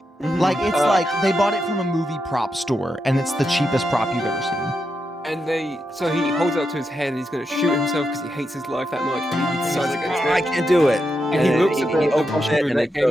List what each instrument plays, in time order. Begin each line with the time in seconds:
Already playing: hammered dulcimer A3 C4
0.23 hammered dulcimer C4, horsehead fiddle C4, erhu C5
0.40 erhu D5
0.55 horsehead fiddle F4, hammered dulcimer F4, erhu F5
0.63 erhu F5 G5
0.71 hammered dulcimer F4, horsehead fiddle F4
1.07 hammered dulcimer G4, erhu G5
1.26 hammered dulcimer F4, erhu F5
1.31 horsehead fiddle F4
1.35 hammered dulcimer F4
1.43 hammered dulcimer F4
1.49 hammered dulcimer F4
1.57 hammered dulcimer F4
1.64 hammered dulcimer F4
1.71 hammered dulcimer F4
3.08 hammered dulcimer C4, horsehead fiddle C4
3.12 erhu C5
3.28 hammered dulcimer D4, erhu D5
3.39 erhu G5
3.44 guzheng F3, hammered dulcimer F4, horsehead fiddle F4, erhu F5
3.53 hammered dulcimer F4
3.62 hammered dulcimer F4
3.69 hammered dulcimer F4
3.77 hammered dulcimer F4
3.83 hammered dulcimer F4
3.91 hammered dulcimer F4
3.98 hammered dulcimer F4
4.07 hammered dulcimer F4
4.19 hammered dulcimer G4, horsehead fiddle G4, erhu G5
4.28 hammered dulcimer G4
4.34 hammered dulcimer G4
4.43 hammered dulcimer G4
4.49 hammered dulcimer G4
4.59 hammered dulcimer G4
4.67 hammered dulcimer G4
6.00 hammered dulcimer F4
6.06 hammered dulcimer D4, horsehead fiddle D4, erhu D5
6.26 erhu F5
7.50 hammered dulcimer D4, horsehead fiddle D4, erhu D5
7.68 hammered dulcimer F4, erhu F5
8.96 hammered dulcimer C4, horsehead fiddle C4, erhu C5
9.15 erhu D5
9.31 guzheng F3, horsehead fiddle F4, hammered dulcimer F4, erhu F5
9.70 erhu G5
10.07 horsehead fiddle A4, hammered dulcimer A4, erhu A5
10.44 horsehead fiddle C4, hammered dulcimer C4, erhu C5
10.80 guzheng D3, horsehead fiddle D4, hammered dulcimer D4, erhu D5
11.19 hammered dulcimer A3, erhu A4
11.57 horsehead fiddle A3, hammered dulcimer A3, erhu A4
11.88 hammered dulcimer A3
11.94 hammered dulcimer G3, erhu G4
12.28 guzheng A2, horsehead fiddle A3, hammered dulcimer A3, erhu A4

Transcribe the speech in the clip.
Like it's Uh, like they bought it from a movie prop store, and it's the cheapest prop you've ever seen. and they so he holds it up to his head and he's going to shoot himself because he hates his life that much, but he, he decides like, against "Oh, it. I can't do it. And he then looks at the- the opens Russian it, and roulette it game he